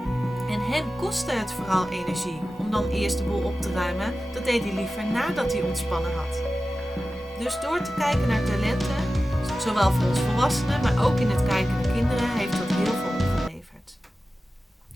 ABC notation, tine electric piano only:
X:1
M:4/4
L:1/16
Q:1/4=89
K:Bm
V:1 name="Tine electric piano"
[F,B,DF]16 | [G,B,CE]16- | [G,B,CE]16 | [F,B,DF]8- [F,B,DF]2 [F,B,DB] [D,B,DB]4- [D,B,DB] |
[F,B,DB]8- [F,B,DB]2 z [F,B,DB]4- [F,B,DB] |]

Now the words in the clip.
En hem kostte het vooral energie om dan eerst de boel op te ruimen. Dat deed hij liever nadat hij ontspannen had. Dus door te kijken naar talenten, zowel voor ons volwassenen, maar ook in het kijken naar kinderen, heeft dat heel veel opgeleverd.